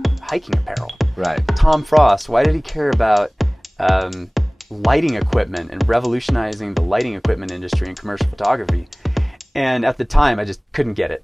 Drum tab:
HH |-xx---x---x---x-|-xx---x---x---x-|-xx---x---x---x-|-xx---x---x---x-|
CL |x------x------x-|----------------|----------------|----------------|
SD |------------r---|----------------|----------------|----------------|
T2 |------o-o-------|----------------|----------------|----------------|
BD |o---o---o--oo---|o---o---o---o---|o---o---o--oo---|o---o---o---o---|

HH |-xx---x---x---x-|
CL |----------------|
SD |----------------|
T2 |----------------|
BD |o---o---o--oo---|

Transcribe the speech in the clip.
hiking apparel? Right. Tom Frost, why did he care about um, lighting equipment and revolutionizing the lighting equipment industry and commercial photography? And at the time, I just couldn't get it.